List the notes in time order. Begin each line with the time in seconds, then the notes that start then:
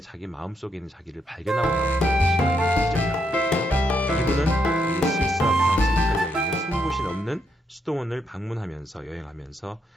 1.47 C5
1.63 C2 E3 E4 E5, high bongo, high conga, long guiro
1.83 high bongo, high conga
2.01 G3 G4 G5, high bongo, high conga, short guiro
2.20 F2, high bongo, high conga, short guiro
2.39 C4 C5 F5 C6, high bongo, high conga, low conga, long guiro
2.58 A3 A4 F5 A5, high bongo, high conga
2.76 A1, high bongo, low bongo, high conga, short guiro
2.95 G4 E5 G5 G6, high conga, short guiro
3.14 high bongo, high conga, long guiro
3.33 E4 C5 E5 E6, high bongo, high conga
3.52 high bongo, high conga, short guiro
3.71 C2 G3 G4 E5 G5, high bongo, high conga, short guiro
3.90 D5, high bongo, high conga, long guiro
4.08 E3 E4 C5 E5, high bongo, high conga
4.27 C2, high bongo, low bongo, high conga, short guiro
4.46 G3 G4 C5 G5, high conga, short guiro
4.65 E3 E4 E5, high bongo, high conga, long guiro
4.84 high bongo, high conga
5.02 G3 G4 G5, high bongo, high conga, short guiro
5.21 F2, high bongo, high conga, short guiro
5.40 C4 C5 C6, high bongo, high conga, low conga, long guiro
5.59 A3 A4 A5, high bongo, high conga
5.78 A1 A5, high bongo, low bongo, high conga, short guiro
5.96 G4 G5 G6, high conga, short guiro
6.15 A5, high bongo, high conga, long guiro
6.34 E4 E5 G5 E6, high bongo, high conga
6.53 high bongo, high conga, short guiro
6.71 C2 G3 G4 G5 C6, high bongo, high conga, short guiro
6.90 high bongo, high conga, long guiro
7.08 B1 E3 E4 E5, high bongo, high conga
7.28 C2 C5, high bongo, low bongo, high conga, short guiro
7.47 G3 G4 G5, high conga, short guiro